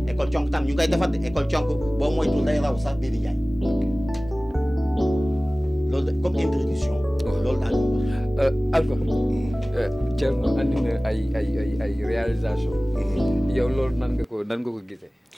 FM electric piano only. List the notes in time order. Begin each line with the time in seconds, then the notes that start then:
Already playing: E3 A3 C#4 D4 F#4
0.88 E3 A3 C#4 E4
1.36 C#5
1.59 B4
1.81 A4
2.04 F#4
2.24 G3 B3 D4 E4
3.61 G3 B3 C#4 E4
3.70 D4
4.08 E4 A5
4.31 G4
4.54 A4 F#5
4.77 E4
4.97 A3 C#4 E4 F#4
6.34 A3 C#4 E4 G#4
6.44 A4
6.82 D5
7.04 C#5
7.27 B4
7.49 A4
7.70 A3 B3 D4 F#4
9.07 A3 A#3 D4 F#4
9.15 B3
9.53 E5
9.76 D5
10.23 B4
10.44 A3 C#4 D4 E4
12.04 F#4
12.50 A4
12.72 B4
12.96 D5
13.16 G3 B3 C#4 E4
13.25 D4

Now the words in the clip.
École conk tam ñu ngi koy defar de. École conk boo moytul day raw sax bii bi Ndiaye loolu comme introduction loolu laa doon wax. Euh, Alpha euh, Thierno andi na ay ay ay ay réalisation. Yow loolu nan nga ko nan nga ko gisee?